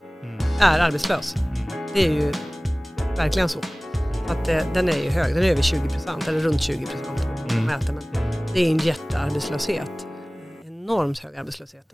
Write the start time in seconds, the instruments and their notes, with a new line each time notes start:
Already playing: upright piano F#3 A#3 C#4 E4 G#4
0.39 analog synth bass C#2, upright piano E3 B3 C#4 D#4, kick, closed hi-hat, crash
0.44 upright piano G#4
0.58 closed hi-hat
0.73 closed hi-hat
0.91 closed hi-hat
1.05 finger snap, snare, clap, closed hi-hat
1.23 closed hi-hat
1.36 analog synth bass B1, kick, closed hi-hat
1.55 closed hi-hat
1.67 upright piano E3 B3 C#4 D#4, closed hi-hat
1.72 upright piano G#4
1.88 closed hi-hat
1.99 analog synth bass C#2, upright piano E3 B3 C#4 D#4, kick, closed hi-hat
2.04 upright piano G#4
2.21 closed hi-hat
2.33 finger snap, snare, clap, closed hi-hat
2.53 closed hi-hat
2.65 kick, closed hi-hat
2.85 closed hi-hat
2.97 analog synth bass A1, upright piano A3 B3 C#4 E4, kick, closed hi-hat
3.01 upright piano G#4
3.16 closed hi-hat
3.31 closed hi-hat
3.49 closed hi-hat
3.63 finger snap, snare, clap, closed hi-hat
3.81 upright piano C#4 F#4, closed hi-hat
3.94 analog synth bass G#1, upright piano D#4 G#4, kick, closed hi-hat
4.13 upright piano E4 A4, closed hi-hat
4.24 analog synth bass A#1, upright piano F#3 A#3 C#4 E4, closed hi-hat
4.29 upright piano G#4
4.46 closed hi-hat
4.57 analog synth bass A#1, upright piano F#3 A#3 C#4 E4, closed hi-hat
4.62 upright piano G#4
4.79 closed hi-hat
4.91 finger snap, snare, clap, closed hi-hat
5.10 kick, closed hi-hat
5.23 kick, closed hi-hat
5.41 kick, closed hi-hat
5.55 analog synth bass C#2, upright piano E3 B3 C#4 D#4, kick, closed hi-hat
5.60 upright piano G#4
5.74 closed hi-hat
5.90 closed hi-hat
6.07 closed hi-hat
6.21 finger snap, snare, clap, closed hi-hat
6.39 closed hi-hat
6.52 analog synth bass B1, kick, closed hi-hat
6.72 closed hi-hat
6.84 upright piano E3 B3 C#4 D#4, closed hi-hat
6.88 upright piano G#4
7.04 closed hi-hat
7.15 analog synth bass C#2, upright piano E3 B3 C#4 D#4, kick, closed hi-hat
7.20 upright piano G#4
7.37 closed hi-hat
7.49 finger snap, snare, clap, closed hi-hat
7.69 closed hi-hat
7.81 kick, closed hi-hat
8.01 closed hi-hat
8.13 analog synth bass A1, upright piano A3 B3 C#4 E4, kick, closed hi-hat
8.17 upright piano G#4
8.32 closed hi-hat
8.48 closed hi-hat
8.65 closed hi-hat
8.79 finger snap, snare, clap, closed hi-hat
8.97 upright piano C#4 F#4, closed hi-hat
9.10 analog synth bass G#1, upright piano D#4 G#4, kick, snare, closed hi-hat
9.29 upright piano E4 A4, closed hi-hat
9.40 upright piano F#3 A#3 C#4 E4
9.45 upright piano G#4
9.73 upright piano F#3 A#3 C#4 E4
9.77 upright piano G#4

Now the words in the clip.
mm. är arbetslös. Mm. Det är ju verkligen så. Mm. Så att eh, den är ju hög, den är över 20 procent, eller runt 20 procent på mm. mäter. Men mm. det är en jättearbetslöshet enormt hög arbetslöshet.